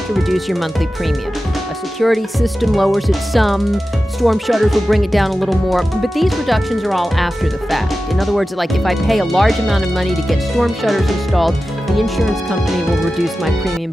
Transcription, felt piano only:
0, 0, Header, 1, 2, 480
1, 0, Start_track
1, 0, Key_signature, 4, "minor"
1, 0, Tempo, 397351
1, 911, Time_signature, 4, 2, 24, 8
1, 16634, End_track
2, 0, Start_track
2, 0, Title_t, "Felt piano"
2, 0, Program_c, 0, 0
2, 0, Note_on_c, 0, 71, 91
2, 167, Note_off_c, 0, 71, 0
2, 192, Note_on_c, 0, 69, 82
2, 643, Note_off_c, 0, 69, 0
2, 671, Note_on_c, 0, 73, 79
2, 885, Note_off_c, 0, 73, 0
2, 909, Note_on_c, 0, 71, 92
2, 1124, Note_off_c, 0, 71, 0
2, 1150, Note_on_c, 0, 69, 77
2, 1489, Note_off_c, 0, 69, 0
2, 1513, Note_on_c, 0, 68, 76
2, 1726, Note_off_c, 0, 68, 0
2, 1746, Note_on_c, 0, 66, 72
2, 1848, Note_off_c, 0, 66, 0
2, 1866, Note_on_c, 0, 66, 84
2, 2780, Note_off_c, 0, 66, 0
2, 2835, Note_on_c, 0, 73, 72
2, 3048, Note_off_c, 0, 73, 0
2, 3079, Note_on_c, 0, 71, 78
2, 3290, Note_off_c, 0, 71, 0
2, 3307, Note_on_c, 0, 73, 90
2, 3760, Note_off_c, 0, 73, 0
2, 3792, Note_on_c, 0, 76, 91
2, 4006, Note_off_c, 0, 76, 0
2, 4031, Note_on_c, 0, 73, 80
2, 4482, Note_off_c, 0, 73, 0
2, 4511, Note_on_c, 0, 76, 78
2, 4725, Note_off_c, 0, 76, 0
2, 4749, Note_on_c, 0, 73, 90
2, 4964, Note_off_c, 0, 73, 0
2, 4994, Note_on_c, 0, 71, 75
2, 5331, Note_off_c, 0, 71, 0
2, 5351, Note_on_c, 0, 69, 82
2, 5565, Note_off_c, 0, 69, 0
2, 5594, Note_on_c, 0, 68, 75
2, 5690, Note_off_c, 0, 68, 0
2, 5708, Note_on_c, 0, 68, 95
2, 6621, Note_off_c, 0, 68, 0
2, 6666, Note_on_c, 0, 66, 79
2, 6882, Note_off_c, 0, 66, 0
2, 6914, Note_on_c, 0, 64, 76
2, 7127, Note_off_c, 0, 64, 0
2, 7147, Note_on_c, 0, 66, 91
2, 7600, Note_off_c, 0, 66, 0
2, 7633, Note_on_c, 0, 71, 92
2, 7847, Note_off_c, 0, 71, 0
2, 7870, Note_on_c, 0, 69, 81
2, 8322, Note_off_c, 0, 69, 0
2, 8350, Note_on_c, 0, 73, 82
2, 8564, Note_off_c, 0, 73, 0
2, 8587, Note_on_c, 0, 71, 93
2, 8803, Note_off_c, 0, 71, 0
2, 8830, Note_on_c, 0, 69, 75
2, 9168, Note_off_c, 0, 69, 0
2, 9192, Note_on_c, 0, 68, 76
2, 9406, Note_off_c, 0, 68, 0
2, 9426, Note_on_c, 0, 66, 74
2, 9528, Note_off_c, 0, 66, 0
2, 9546, Note_on_c, 0, 66, 86
2, 10460, Note_off_c, 0, 66, 0
2, 10516, Note_on_c, 0, 73, 73
2, 10728, Note_off_c, 0, 73, 0
2, 10759, Note_on_c, 0, 71, 78
2, 10969, Note_off_c, 0, 71, 0
2, 10987, Note_on_c, 0, 73, 94
2, 11440, Note_off_c, 0, 73, 0
2, 11474, Note_on_c, 0, 76, 93
2, 11687, Note_off_c, 0, 76, 0
2, 11711, Note_on_c, 0, 73, 82
2, 12162, Note_off_c, 0, 73, 0
2, 12191, Note_on_c, 0, 76, 80
2, 12405, Note_off_c, 0, 76, 0
2, 12430, Note_on_c, 0, 73, 99
2, 12645, Note_off_c, 0, 73, 0
2, 12676, Note_on_c, 0, 71, 78
2, 13012, Note_off_c, 0, 71, 0
2, 13032, Note_on_c, 0, 69, 81
2, 13246, Note_off_c, 0, 69, 0
2, 13275, Note_on_c, 0, 68, 75
2, 13370, Note_off_c, 0, 68, 0
2, 13388, Note_on_c, 0, 68, 99
2, 14301, Note_off_c, 0, 68, 0
2, 14348, Note_on_c, 0, 66, 81
2, 14563, Note_off_c, 0, 66, 0
2, 14596, Note_on_c, 0, 64, 78
2, 14808, Note_off_c, 0, 64, 0
2, 14830, Note_on_c, 0, 66, 95
2, 15281, Note_off_c, 0, 66, 0
2, 15315, Note_on_c, 0, 71, 94
2, 15527, Note_off_c, 0, 71, 0
2, 15551, Note_on_c, 0, 69, 81
2, 16002, Note_off_c, 0, 69, 0
2, 16031, Note_on_c, 0, 73, 80
2, 16245, Note_off_c, 0, 73, 0
2, 16268, Note_on_c, 0, 71, 96
2, 16483, Note_off_c, 0, 71, 0
2, 16510, Note_on_c, 0, 69, 80
2, 16634, Note_off_c, 0, 69, 0
2, 16634, End_track
0, 0, End_of_file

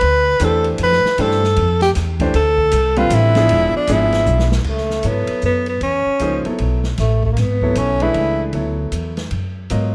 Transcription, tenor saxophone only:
0, 0, Header, 1, 2, 480
1, 0, Start_track
1, 0, Tempo, 386598
1, 29, Time_signature, 3, 2, 24, 8
1, 12349, End_track
2, 0, Start_track
2, 0, Title_t, "Tenor saxophone"
2, 0, Program_c, 0, 66
2, 0, Note_on_c, 0, 71, 110
2, 547, Note_on_c, 0, 69, 94
2, 565, Note_off_c, 0, 71, 0
2, 832, Note_off_c, 0, 69, 0
2, 1031, Note_on_c, 0, 71, 119
2, 1499, Note_on_c, 0, 69, 98
2, 1518, Note_off_c, 0, 71, 0
2, 2251, Note_off_c, 0, 69, 0
2, 2258, Note_on_c, 0, 67, 112
2, 2360, Note_off_c, 0, 67, 0
2, 2928, Note_on_c, 0, 69, 111
2, 3701, Note_on_c, 0, 65, 104
2, 3719, Note_off_c, 0, 69, 0
2, 3903, Note_on_c, 0, 64, 124
2, 3921, Note_off_c, 0, 65, 0
2, 4667, Note_off_c, 0, 64, 0
2, 4673, Note_on_c, 0, 62, 103
2, 4870, Note_on_c, 0, 64, 104
2, 4889, Note_off_c, 0, 62, 0
2, 5631, Note_off_c, 0, 64, 0
2, 5812, Note_on_c, 0, 57, 79
2, 6306, Note_on_c, 0, 59, 92
2, 6324, Note_off_c, 0, 57, 0
2, 6764, Note_off_c, 0, 59, 0
2, 6771, Note_on_c, 0, 59, 93
2, 7042, Note_off_c, 0, 59, 0
2, 7065, Note_on_c, 0, 59, 81
2, 7220, Note_off_c, 0, 59, 0
2, 7235, Note_on_c, 0, 61, 93
2, 7965, Note_off_c, 0, 61, 0
2, 8688, Note_on_c, 0, 57, 80
2, 8961, Note_off_c, 0, 57, 0
2, 9000, Note_on_c, 0, 57, 78
2, 9083, Note_off_c, 0, 57, 0
2, 9090, Note_on_c, 0, 58, 62
2, 9182, Note_on_c, 0, 59, 86
2, 9201, Note_off_c, 0, 58, 0
2, 9652, Note_on_c, 0, 61, 97
2, 9671, Note_off_c, 0, 59, 0
2, 9962, Note_on_c, 0, 64, 91
2, 9981, Note_off_c, 0, 61, 0
2, 10603, Note_off_c, 0, 64, 0
2, 12349, End_track
0, 0, End_of_file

